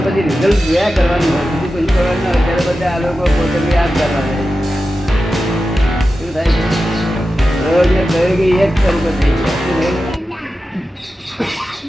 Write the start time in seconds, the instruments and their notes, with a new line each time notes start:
Already playing: fingered electric bass B2, overdriven electric guitar D3 A3 D4
0.04 mid tom
0.26 fingered electric bass B2, snare
0.40 snare
0.51 kick, crash
0.96 fingered electric bass E1, overdriven electric guitar E2 B2 E3, kick
1.20 snare, open hi-hat
1.65 fingered electric bass E1, overdriven electric guitar E2 B2
1.88 fingered electric bass A#1, overdriven electric guitar A#2 F3 A#3, kick, open hi-hat
2.32 fingered electric bass E1, overdriven electric guitar E2 B2 E3, kick
2.58 fingered electric bass E1, overdriven electric guitar E2 B2, snare, open hi-hat
3.02 fingered electric bass E1, overdriven electric guitar E2 B2
3.26 fingered electric bass D2, overdriven electric guitar D3 A3 D4, kick, open hi-hat
3.70 fingered electric bass E1, overdriven electric guitar E2 B2 E3, kick
3.85 snare
3.93 fingered electric bass G1, overdriven electric guitar G2 D3 G3, snare, open hi-hat
4.63 open hi-hat
5.08 fingered electric bass A1, overdriven electric guitar A2 E3 A3, kick
5.32 snare, open hi-hat
5.77 fingered electric bass E1, overdriven electric guitar E2 B2 E3, kick, snare
6.01 kick, open hi-hat
6.45 fingered electric bass A1, overdriven electric guitar A2 E3 A3, kick
6.60 snare
6.71 snare, open hi-hat
7.15 fingered electric bass A1, overdriven electric guitar A2 E3
7.38 fingered electric bass D#2, overdriven electric guitar D#3 A#3 D#4, kick, open hi-hat
7.83 fingered electric bass A1, overdriven electric guitar A2 E3 A3, kick
8.06 fingered electric bass A1, overdriven electric guitar A2 E3, snare, open hi-hat
8.51 fingered electric bass A1, overdriven electric guitar A2 E3
8.75 fingered electric bass G1, overdriven electric guitar G2 D3 G3, kick, open hi-hat
9.22 fingered electric bass A1, overdriven electric guitar A2 E3 A3, kick
9.36 snare
9.44 fingered electric bass C2, overdriven electric guitar C3 G3 C4, snare, open hi-hat
10.14 fingered electric bass G1, overdriven electric guitar G2, kick, open hi-hat